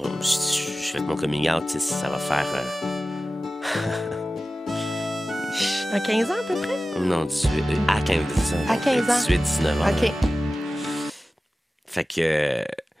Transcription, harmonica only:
X:1
M:6/8
L:1/16
Q:3/8=65
K:D
V:1 name="Harmonica"
z12 | d8- d2 z2 | z6 e4 f2 | g4 e2 e4 z2 |
z6 a3 g f2 | d8 z4 |]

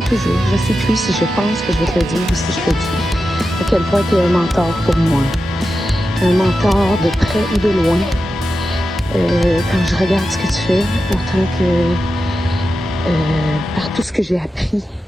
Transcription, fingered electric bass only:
X:1
M:4/4
L:1/16
Q:1/4=108
K:Bphr
V:1 name="Fingered electric bass" clef=bass
B,,,8 z8 | [K:Edor] E,,2 z E,,3 E,,4 E,,6 | A,,,2 A,,, A,,,3 E,,4 A,,,4 A,,,2 | E,,,2 z E,,,3 E,,,4 E,,,6 |
A,,,2 A,,, A,,,3 E,,4 A,,,2 F,,,2 E,,,2- | E,,,16 |]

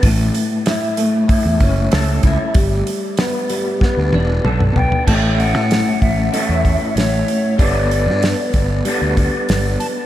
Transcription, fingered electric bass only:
X:1
M:4/4
L:1/16
Q:1/4=95
K:Amix
V:1 name="Fingered electric bass" clef=bass
A,,,2 z6 z E,, F,,,2 C,,2 C,, z | G,,,2 z6 z D,, E,,,2 B,,,2 B,,, z | A,,,3 A,,2 z A,,,2 z E,,2 z A,,,2 z2 | G,,,3 G,,2 z G,,,2 z D,,2 z G,,,2 z2 |]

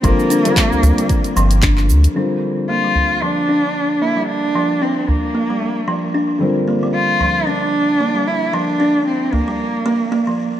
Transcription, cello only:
X:1
M:4/4
L:1/8
Q:"Swing 16ths" 1/4=113
K:Gm
V:1 name="Cello"
B,6 z2 | z2 F2 D3 =E | D2 C B,4 z | z2 F2 D3 =E |
D2 C B,4 z |]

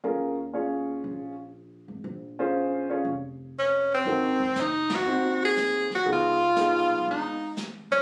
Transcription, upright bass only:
X:1
M:4/4
L:1/8
Q:"Swing" 1/4=120
K:Abmix
V:1 name="Upright bass" clef=bass
E,,4 B,,,3 A,,, | B,,,4 F,,,4 | A,,,2 G,,,2 E,,3 E,, | D,,3 _C,, A,,,3 =A,,, |]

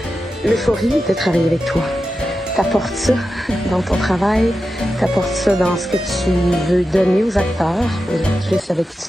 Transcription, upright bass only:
X:1
M:4/4
L:1/8
Q:"Swing" 1/4=139
K:D
V:1 name="Upright bass" clef=bass
=F,,2 G,,2 A,,2 B,,2 | C,2 D,2 =C, z G,, z | F,,2 D,,2 C,,2 B,,,2 | A,,,2 G,,,2 ^B,,,2 C,,2 |
D,,2 E,,2 F,, z G,,2 |]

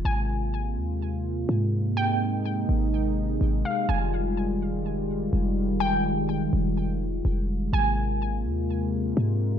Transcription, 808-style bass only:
X:1
M:4/4
L:1/8
Q:1/4=125
K:Ab
V:1 name="808-style bass" clef=bass
A,,,3 E,,3 A,,2- | A,,3 A,,,3 A,,, z | F,,,6 F,,,2- | F,,,3 F,,,3 F,,,2 |
A,,,3 E,,3 A,,2 |]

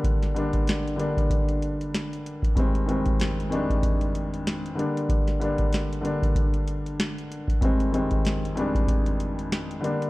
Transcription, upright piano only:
X:1
M:4/4
L:1/8
Q:"Swing 16ths" 1/4=95
K:Fdor
V:1 name="Upright piano" clef=bass
[D,G,B,D] [D,G,B,D] z [D,G,B,D]3 z2 | [F,,E,G,A,C] [F,,E,G,A,C] z [F,,E,G,A,D]3 z [D,G,B,D]- | [D,G,B,D] [D,G,B,D] z [D,G,B,D]3 z2 | [F,,E,G,A,C] [F,,E,G,A,C] z [F,,E,G,A,D]3 z [D,G,B,D] |]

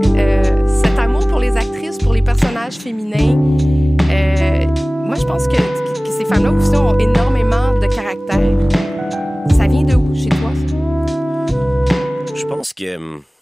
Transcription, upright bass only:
X:1
M:4/4
L:1/8
Q:"Swing 16ths" 1/4=76
K:G
V:1 name="Upright bass" clef=bass
G,,,4 z F,,, z2 | D,,4 z C,, z2 | G,,,4 z F,,, z2 | D,,4 z C,, z2 |]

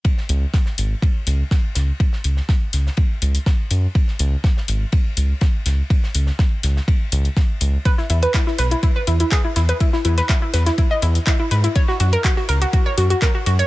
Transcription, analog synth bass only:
X:1
M:4/4
L:1/8
Q:1/4=123
K:C#dor
V:1 name="Analog synth bass" clef=bass
z C,, z G,,, z C,, z C,, | z C,, z C,, z C,, z F,, | z C,, z G,,, z C,, z C,, | z C,, z C,, z C,, z C,, |
z E,, z B,,, z E,, z E,, | z E,, z E,, z E,, z G,, | z F,, z C,, z F,, z F,, |]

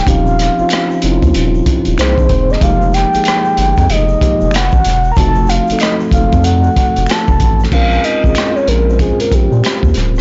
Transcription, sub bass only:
X:1
M:4/4
L:1/16
Q:"Swing 16ths" 1/4=94
K:Bbdor
V:1 name="Sub bass" clef=bass
E,,,3 F,,, z2 F,,, E,, E,,,2 z E,,, C,, B,,, =E,,,2 | F,,,3 G,,, z2 G,,, F,, F,,,2 z F,,, F,,, =A,,, =E,,,2 | F,,,3 _G,,, z2 G,,, F,,3 F,,, F,,, z F,,, =A,,,2 | B,,,2 z A,,, z2 B,,,3 z B,,, B,, z E,, =D,,,2 |]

